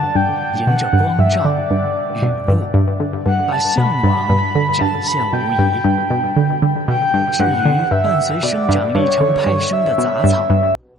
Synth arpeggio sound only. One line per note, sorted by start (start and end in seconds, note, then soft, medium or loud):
0.15 0.29 G2 medium
0.67 0.75 B2 medium
0.93 1.01 G2 loud
1.19 1.39 G2 loud
1.45 1.65 D3 medium
1.71 1.84 G2 medium
2.22 2.30 B2 medium
2.48 2.56 G2 loud
2.74 2.94 G2 loud
3.00 3.20 D3 medium
3.26 3.39 G2 medium
3.78 3.86 B2 medium
4.04 4.12 G2 loud
4.29 4.50 G2 loud
4.55 4.75 D3 medium
4.81 4.94 G2 medium
5.33 5.41 B2 medium
5.59 5.67 G2 loud
5.84 6.05 G2 loud
6.10 6.24 B2 medium
6.36 6.56 D3 medium
6.62 6.82 D3 medium
6.88 6.96 B2 medium
7.14 7.22 G2 loud
7.40 7.60 G2 loud
7.65 7.86 D3 medium
7.91 8.05 G2 medium
8.43 8.51 B2 medium
8.69 8.77 G2 loud
8.95 9.15 G2 loud
9.21 9.41 D3 medium
9.46 9.60 G2 medium
9.98 10.06 B2 medium
10.24 10.32 G2 loud
10.50 10.70 G2 loud